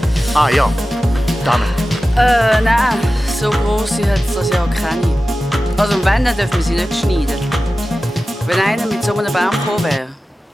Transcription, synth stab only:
X:1
M:4/4
L:1/8
Q:1/4=120
K:Bbm
V:1 name="Synth stab"
z4 [B,DFA] [B,DFA] z2 | z4 [B,DFA] [B,DFA] [B,DFA] z | z4 [B,DFA] [B,DFA] [B,DFA] z | z4 [B,DFA] [B,DFA] [B,DFA] z |
z4 [B,DFA] [B,DFA] [B,DFA] z |]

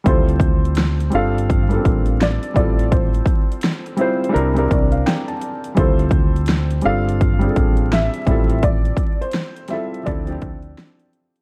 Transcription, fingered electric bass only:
X:1
M:4/4
L:1/16
Q:"Swing 16ths" 1/4=84
K:Dm
V:1 name="Fingered electric bass" clef=bass
D,,6 G,,,4 A,,,3 z A,,,2- | A,,,2 z6 C,,2 C,,2 z4 | D,,6 G,,,4 A,,,3 z A,,,2- | A,,,2 z6 D,,2 D,,2 z4 |]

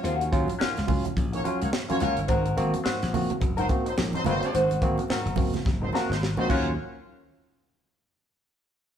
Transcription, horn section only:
X:1
M:4/4
L:1/16
Q:"Swing 16ths" 1/4=107
K:Abmix
V:1 name="Horn section"
z8 z [B,DGd] z [B,DGd] z [B,DGd] [B,DGd]2 | z8 z [G,CEc] z [G,CEc] z [G,CEc] [G,CEc]2 | z8 z [G,CEc] z [G,CEc] z [G,CEc] [B,DGd]2 | z16 |]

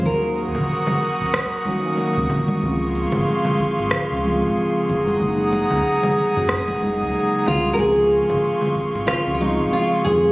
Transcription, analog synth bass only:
X:1
M:4/4
L:1/16
Q:"Swing 16ths" 1/4=93
K:Db
V:1 name="Analog synth bass" clef=bass
E,,3 B,,, z3 E,,, z4 z D,, B,,, z | D,,3 A,,, z3 A,,, z D,,2 A,,, z2 G,,, z | G,,,3 D,, z3 G,, z G,,,2 D,, z2 D,, z | D,,3 A,,, z3 A,,, z D,,2 A,,, z2 F,, z |]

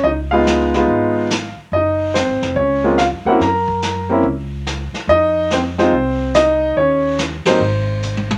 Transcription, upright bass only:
X:1
M:4/4
L:1/8
Q:"Swing" 1/4=143
K:Gblyd
V:1 name="Upright bass" clef=bass
D,,4 A,,,3 z | G,,,2- (3G,,, A,,, F,,, D,,2- (3D,, G,, F,, | G,,4 D,,3 z | F,,4 C,,4 |
E,,3 =A,,, _A,,,4 |]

